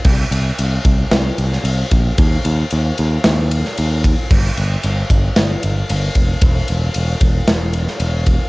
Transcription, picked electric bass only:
\new Staff \with { instrumentName = "Picked electric bass" } { \clef bass \time 4/4 \key g \minor \tempo 4 = 113 c,8 c,8 c,8 c,8 c,8 c,8 c,8 bes,,8 | ees,8 ees,8 ees,8 ees,8 ees,4 ees,4 | g,,8 g,,8 g,,8 g,,8 g,,8 g,,8 g,,8 f,,8 | e,,8 e,,8 e,,8 e,,8 e,,4 e,,4 | }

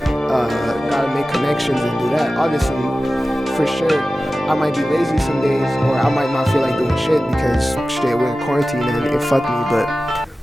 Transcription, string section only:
\new Staff \with { instrumentName = "String section" } { \time 6/8 \key d \minor \tempo 4. = 47 << { <d'' g'' d'''>2.~ | <d'' g'' d'''>2. | <e'' a'' e'''>2. | r2. | } \\ { bes'2. | c''2. | c''2. | r2. | } >> }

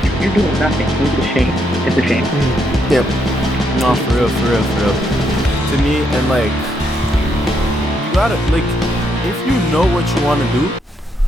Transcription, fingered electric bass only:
\new Staff \with { instrumentName = "Fingered electric bass" } { \clef bass \time 4/4 \key d \minor \tempo 4 = 89 f,,8 f,,4. f,4. f,,8 | c,8 c,4. c,4. c,8 | d,2 d,2 | bes,,2 bes,,2 | }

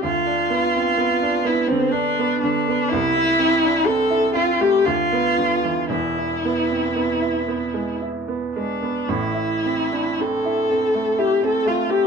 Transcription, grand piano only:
\new Staff \with { instrumentName = "Grand piano" } { \time 3/4 \key a \minor \tempo 4 = 61 d,16 d'16 b16 c'16 b16 d'16 b16 d16 d'16 b16 d16 b16 | c,16 e'16 c'16 d'16 c'16 e'16 c'16 a16 d,16 b16 d16 e16 | <e,, e,>16 e'16 b16 c'16 b16 e'16 b16 gis16 e'16 b16 gis16 b16 | <a,, a,>16 e'16 c'16 d'16 c'16 e'16 c'16 a16 e'16 c'16 a16 c'16 | }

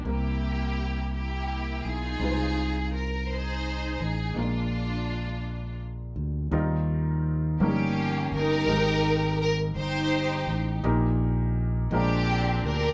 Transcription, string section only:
\new Staff \with { instrumentName = "String section" } { \time 6/8 \key ees \major \tempo 4. = 56 << { g'4. g'4 aes'8~ | aes'4 bes'8 c''4 aes'8 | f'2 r4 | r4. g'4 bes'8~ |
bes'4 bes'8 c''4 r8 | r4. g'4 bes'8 | } \\ { <bes e'>4. <bes e'>4 <ees' f'>8~ | <ees' f'>4 r8 <ees' aes'>4. | <aes d'>2 r4 | r4. <bes des'>4 <ees' g'>8~ |
<ees' g'>4 r8 <ees' g'>4. | r4. <c' d'>4 <d' g'>8 | } >> }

